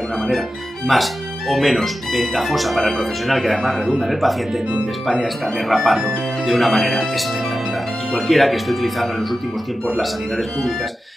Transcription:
0.00 0.73 D2 medium
0.00 0.12 F5 medium
0.00 0.11 F6 medium
0.11 0.78 F4 medium
0.11 0.21 G5 medium
0.11 0.32 G6 loud
0.33 0.42 A5 medium
0.33 0.41 A6 medium
0.55 0.75 B5 medium
0.55 0.63 B6 medium
0.76 2.01 E2 medium
0.76 1.40 G4 medium
0.76 0.97 G5 medium
0.76 0.98 G6 loud
0.96 1.18 F5 medium
0.96 1.17 F6 medium
1.18 1.42 G5 medium
1.18 1.41 G6 medium
1.39 2.02 G4 medium
1.39 1.60 A5 medium
1.39 1.60 A6 loud
1.60 1.68 B5 medium
1.60 1.81 B6 loud
1.82 1.90 C6 loud
1.82 1.90 C7 loud
2.02 3.29 D2 medium
2.02 3.29 F4 medium
2.02 2.44 B5 loud
2.02 2.46 B6 loud
2.45 2.53 A5 medium
2.45 2.66 A6 loud
2.67 3.12 G5 medium
2.67 3.10 G6 loud
3.10 3.33 F5 medium
3.10 3.32 F6 medium
3.33 4.44 G2 medium
3.33 3.99 C4 medium
3.33 3.99 E5 medium
3.33 3.99 E6 medium
4.00 4.21 D4 medium
4.22 4.44 C4 medium
4.44 4.66 D4 medium
4.66 5.23 C3 medium
4.66 4.74 C4 medium
4.66 4.87 E6 loud
4.88 4.96 C4 medium
4.88 5.11 D6 medium
5.09 5.17 C4 medium
5.09 5.34 E6 medium
5.31 5.88 D3 medium
5.31 5.39 B3 medium
5.31 5.97 D5 medium
5.31 5.51 F6 loud
5.52 5.60 B3 medium
5.52 5.60 G6 loud
5.73 5.81 B3 medium
5.73 5.95 A6 loud
5.95 6.51 C3 loud
5.95 6.03 E4 medium
5.95 7.88 E5 loud
5.95 6.18 A6 loud
6.16 6.24 E4 medium
6.16 6.39 G6 loud
6.38 6.46 E4 medium
6.38 6.58 E6 loud
6.59 7.15 C3 loud
6.59 6.67 E4 medium
6.59 7.02 G6 loud
6.79 6.87 E4 medium
7.00 7.09 E4 medium
7.00 7.21 E6 loud
7.22 7.88 A#2 loud
7.22 7.82 C4 medium
7.22 7.43 E6 loud
7.44 7.52 D6 loud
7.65 7.73 E6 loud
7.86 8.53 A2 medium
7.86 8.50 C4 medium
7.86 8.51 F5 medium
7.86 8.31 F6 loud
8.29 8.50 C6 loud
8.50 9.62 G2 medium
8.50 9.59 B3 medium
8.50 9.47 G5 medium
8.50 9.58 D6 medium
9.81 10.88 D2 medium
9.81 10.49 A3 medium
9.81 10.05 F6 loud
10.04 10.28 E6 medium
10.26 10.46 F6 loud
10.46 10.88 B3 medium
10.46 10.88 F5 medium
10.46 10.68 G6 medium
10.69 10.88 A6 medium

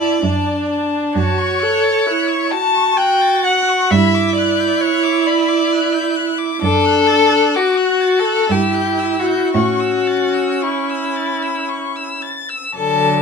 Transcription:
0.00 0.23 E4 soft
0.00 0.70 D5 medium
0.00 0.22 A5 soft
0.23 1.03 F#2 medium
0.23 1.17 D4 soft
0.23 0.68 A5 soft
0.69 1.15 A5 soft
1.15 1.88 F#2 medium
1.15 1.64 F#4 soft
1.15 2.53 C#5 medium
1.15 1.39 A5 soft
1.38 1.63 C#6 soft
1.61 2.08 A4 soft
1.61 1.85 F#6 soft
1.83 2.08 A6 soft
2.06 2.53 E4 soft
2.06 2.30 F#6 soft
2.29 2.52 C#6 soft
2.51 2.96 F#4 soft
2.51 2.76 A5 soft
2.51 2.99 A5 medium
2.75 2.99 C#6 soft
2.97 3.92 F#4 medium
2.97 3.44 G5 medium
2.97 3.23 F#6 soft
3.21 3.46 A6 soft
3.45 3.92 F#5 medium
3.45 3.70 F#6 soft
3.69 3.91 C#6 soft
3.91 4.64 G2 medium
3.91 6.62 E4 medium
3.91 4.36 E5 medium
3.91 4.16 B5 soft
4.14 4.39 D6 soft
4.36 4.83 D5 medium
4.36 4.62 F#6 soft
4.60 4.83 G6 soft
4.81 5.28 C#5 medium
4.81 5.05 F#6 soft
5.03 5.28 D6 soft
5.26 6.17 D5 medium
5.26 5.50 B5 soft
5.48 5.74 D6 soft
5.72 5.95 F#6 soft
5.94 6.18 G6 soft
6.16 6.40 F#6 soft
6.39 6.61 D6 soft
6.62 7.37 F#2 medium
6.62 7.57 D4 medium
6.62 7.57 A4 medium
6.62 6.87 D6 soft
6.85 7.08 F#6 soft
7.07 7.33 A6 soft
7.31 7.56 F#6 soft
7.55 8.50 F#4 soft
7.55 8.21 F#4 medium
7.55 7.79 D6 soft
7.77 8.02 F#6 soft
8.00 8.27 A6 soft
8.19 8.53 A4 medium
8.25 8.49 F#6 soft
8.50 9.34 G2 soft
8.50 9.57 E4 soft
8.50 9.21 G4 medium
8.50 8.76 E6 soft
8.74 9.01 G6 soft
8.99 9.27 E6 soft
9.19 9.55 F#4 medium
9.26 9.52 G6 soft
9.53 10.43 A2 soft
9.53 12.25 C#4 soft
9.53 10.65 F#4 medium
9.53 9.82 C#6 soft
9.80 10.08 E6 soft
10.07 10.35 A6 soft
10.34 10.63 E6 soft
10.62 12.25 E4 soft
10.62 10.91 C#6 soft
10.89 11.18 E6 soft
11.16 11.44 A6 soft
11.42 11.71 E6 soft
11.69 11.97 C#6 soft
11.96 12.24 E6 soft
12.22 12.51 A6 soft
12.49 12.74 E6 soft
12.75 13.21 D3 soft
12.75 13.21 F#3 soft
12.75 13.21 A4 medium
12.75 13.21 A5 medium

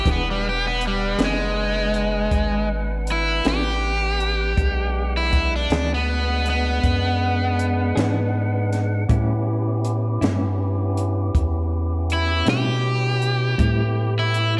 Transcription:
0.04 1.16 E1 medium
0.04 0.29 E3 medium
0.04 4.53 B3 medium
0.04 0.29 B3 medium
0.04 4.53 D4 medium
0.04 4.53 B4 medium
0.04 4.53 F#5 medium
0.04 kick medium
0.04 closed hi-hat medium
0.08 0.27 B3 medium
0.08 0.29 D4 medium
0.08 0.29 G#4 medium
0.30 0.46 G3 medium
0.49 0.65 G4 medium
0.67 0.83 B3 medium
0.81 closed hi-hat medium
0.87 1.21 G3 medium
1.19 2.29 F#1 medium
1.19 1.42 E3 soft
1.19 1.42 B3 medium
1.19 1.42 D4 medium
1.19 1.41 G#4 medium
1.19 snare medium
1.19 closed hi-hat medium
1.24 2.68 G#3 medium
1.94 closed hi-hat medium
2.31 3.41 G#1 medium
2.31 kick medium
2.31 closed hi-hat medium
3.07 closed hi-hat medium
3.12 3.46 E4 medium
3.45 4.55 A1 medium
3.45 3.68 E3 soft
3.45 3.68 B3 soft
3.45 3.68 D4 medium
3.45 3.68 G#4 medium
3.45 snare loud
3.45 closed hi-hat medium
3.49 5.12 G4 medium
4.20 closed hi-hat soft
4.56 5.67 B1 medium
4.56 9.04 G#3 medium
4.56 9.04 B3 medium
4.56 9.04 D4 medium
4.56 9.04 F#5 medium
4.56 kick medium
4.56 closed hi-hat medium
5.17 5.52 E4 medium
5.33 kick medium
5.33 closed hi-hat medium
5.56 5.90 D4 medium
5.70 6.80 D2 medium
5.70 5.94 E3 soft
5.70 5.94 B3 medium
5.70 5.94 D4 medium
5.70 5.94 G#4 medium
5.70 snare medium
5.70 closed hi-hat medium
5.94 6.47 B3 medium
6.46 8.69 B3 medium
6.46 closed hi-hat medium
6.84 7.93 F#2 medium
6.84 kick medium
6.84 closed hi-hat medium
7.59 closed hi-hat medium
7.96 9.06 G#2 medium
7.96 8.19 E3 medium
7.96 8.19 B3 medium
7.96 8.19 D4 medium
7.96 8.19 G#4 medium
7.96 snare loud
7.96 closed hi-hat medium
8.73 snare soft
8.73 closed hi-hat medium
9.08 9.32 A2 medium
9.08 10.18 A2 medium
9.08 9.32 G3 medium
9.08 13.55 B3 medium
9.08 13.55 C#4 medium
9.08 9.32 C#4 medium
9.08 13.55 E4 medium
9.08 9.32 E4 medium
9.08 13.55 G4 medium
9.08 kick medium
9.08 closed hi-hat medium
9.85 closed hi-hat medium
10.21 11.31 G2 medium
10.21 10.45 A2 medium
10.21 10.45 G3 medium
10.21 10.45 C#4 medium
10.21 10.44 E4 medium
10.21 snare medium
10.21 closed hi-hat medium
10.97 closed hi-hat medium
11.35 12.43 E2 medium
11.35 kick medium
11.35 closed hi-hat medium
12.10 12.48 E4 medium
12.10 closed hi-hat medium
12.46 12.69 A2 soft
12.46 13.56 B2 medium
12.46 12.69 G3 medium
12.46 12.69 C#4 medium
12.46 12.69 E4 medium
12.46 snare medium
12.46 closed hi-hat medium
12.50 14.13 G4 medium
13.22 closed hi-hat medium
13.58 13.81 A2 medium
13.58 14.60 A2 medium
13.58 13.81 G3 medium
13.58 14.60 A3 medium
13.58 14.60 B3 medium
13.58 13.82 C4 medium
13.58 14.60 E4 medium
13.58 13.82 E4 medium
13.58 14.60 G4 medium
13.58 kick loud
13.58 closed hi-hat medium
14.19 14.54 E4 medium
14.34 closed hi-hat medium

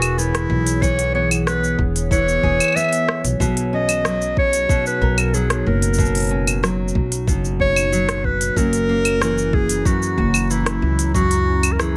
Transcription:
0.00 0.45 E1 medium
0.00 0.81 E3 medium
0.00 3.41 E3 medium
0.00 0.18 B3 medium
0.00 3.41 B3 medium
0.00 0.19 F#4 medium
0.00 2.42 G#4 medium
0.00 4.89 G#4 medium
0.00 0.10 A#4 medium
0.00 open hi-hat soft
0.00 cabasa medium
0.00 claves medium
0.13 10.78 C#5 medium
0.18 1.14 B3 medium
0.18 0.83 E4 loud
0.18 cabasa medium
0.35 cross-stick medium
0.35 open hi-hat soft
0.35 cabasa soft
0.50 1.74 B1 loud
0.67 open hi-hat soft
0.67 cabasa medium
0.82 2.10 E3 medium
0.82 1.14 C#5 loud
0.82 kick loud
0.82 cabasa medium
0.99 open hi-hat soft
0.99 cabasa soft
1.15 1.46 B3 medium
1.15 1.29 C#5 medium
1.31 open hi-hat medium
1.31 cabasa medium
1.31 claves medium
1.47 2.75 B3 medium
1.47 1.82 B4 loud
1.47 cross-stick medium
1.47 cabasa medium
1.64 cabasa soft
1.79 2.38 E1 medium
1.79 kick loud
1.96 open hi-hat medium
1.96 cabasa medium
2.11 3.47 E3 medium
2.11 2.77 C#5 loud
2.11 kick loud
2.11 cabasa medium
2.28 cabasa soft
2.43 2.57 E1 medium
2.43 3.47 G#4 medium
2.43 kick medium
2.60 open hi-hat medium
2.60 cabasa medium
2.60 claves medium
2.64 claves medium
2.68 claves soft
2.72 3.73 B3 medium
2.72 3.24 E5 loud
2.72 claves soft
2.77 cabasa medium
2.77 claves soft
2.81 claves soft
2.84 claves soft
2.89 open hi-hat soft
2.89 claves soft
2.93 cabasa soft
3.09 cross-stick medium
3.24 3.37 B1 medium
3.24 open hi-hat medium
3.24 cabasa medium
3.40 4.64 B1 loud
3.40 8.57 B2 medium
3.40 4.68 B2 medium
3.40 kick loud
3.40 cabasa medium
3.57 open hi-hat soft
3.57 cabasa soft
3.73 6.30 C#4 medium
3.73 4.34 D#5 loud
3.89 open hi-hat medium
3.89 cabasa medium
3.89 claves medium
4.05 5.33 F#3 medium
4.05 cross-stick medium
4.05 cabasa soft
4.22 cabasa soft
4.36 8.57 D#4 medium
4.36 4.83 C#5 loud
4.36 kick loud
4.53 open hi-hat medium
4.53 cabasa medium
4.69 5.97 B2 medium
4.69 kick loud
4.69 cabasa medium
4.86 5.20 B4 medium
4.86 cabasa soft
5.01 5.61 B1 medium
5.01 8.52 A#4 medium
5.01 kick medium
5.18 5.36 A#4 medium
5.18 open hi-hat soft
5.18 cabasa medium
5.18 claves medium
5.34 6.63 F#3 medium
5.34 5.66 G#4 medium
5.34 cabasa medium
5.50 cross-stick medium
5.50 open hi-hat soft
5.50 cabasa soft
5.66 6.90 F#1 loud
5.66 6.92 A#4 medium
5.82 open hi-hat medium
5.82 cabasa medium
5.94 cabasa soft
5.98 7.26 B2 medium
5.98 kick loud
5.98 cabasa medium
6.05 cabasa soft
6.15 open hi-hat soft
6.15 cabasa soft
6.17 open hi-hat soft
6.20 open hi-hat soft
6.22 open hi-hat soft
6.24 open hi-hat soft
6.29 8.89 C#4 medium
6.29 open hi-hat soft
6.47 open hi-hat medium
6.47 cabasa medium
6.47 claves medium
6.63 7.92 F#3 medium
6.63 cross-stick medium
6.63 cabasa medium
6.88 cabasa soft
6.95 7.27 B1 medium
6.95 kick medium
7.12 open hi-hat medium
7.12 cabasa medium
7.27 8.51 F#1 medium
7.27 8.57 B2 medium
7.27 kick loud
7.27 cabasa medium
7.45 cabasa soft
7.60 8.26 C#5 loud
7.60 kick medium
7.76 cabasa medium
7.76 claves medium
7.92 9.21 F#3 medium
7.92 cabasa medium
8.09 cross-stick medium
8.09 open hi-hat soft
8.09 cabasa soft
8.24 8.58 B4 loud
8.24 kick medium
8.41 open hi-hat medium
8.41 cabasa medium
8.56 9.81 F#1 medium
8.56 9.84 F#2 medium
8.56 11.96 F#3 medium
8.56 9.56 A#4 loud
8.56 kick loud
8.56 cabasa medium
8.73 open hi-hat soft
8.73 cabasa soft
8.89 11.47 A#3 medium
9.05 open hi-hat medium
9.05 claves medium
9.18 10.50 E3 medium
9.18 11.96 C#4 medium
9.18 cross-stick medium
9.18 cabasa medium
9.29 11.96 E4 medium
9.38 cabasa soft
9.53 9.87 G#4 loud
9.53 11.96 A#5 medium
9.53 kick loud
9.69 open hi-hat medium
9.69 cabasa medium
9.85 11.14 F#2 medium
9.85 10.52 F#4 medium
9.85 kick loud
9.85 cabasa medium
10.02 cabasa soft
10.18 10.77 F#1 medium
10.18 11.96 F#4 medium
10.18 kick medium
10.34 cabasa medium
10.34 claves medium
10.50 11.79 E3 medium
10.50 11.14 E4 medium
10.50 cabasa medium
10.66 cross-stick medium
10.66 open hi-hat soft
10.66 cabasa soft
10.82 11.96 C#2 loud
10.99 open hi-hat medium
10.99 cabasa medium
11.15 11.96 F#2 medium
11.15 11.74 F#4 loud
11.15 kick loud
11.15 cabasa medium
11.31 open hi-hat soft
11.31 cabasa soft
11.63 open hi-hat medium
11.63 cabasa medium
11.63 claves medium
11.72 11.81 A#4 medium
11.79 11.96 E3 medium
11.79 11.96 G#4 medium
11.79 cross-stick medium
11.79 cabasa medium

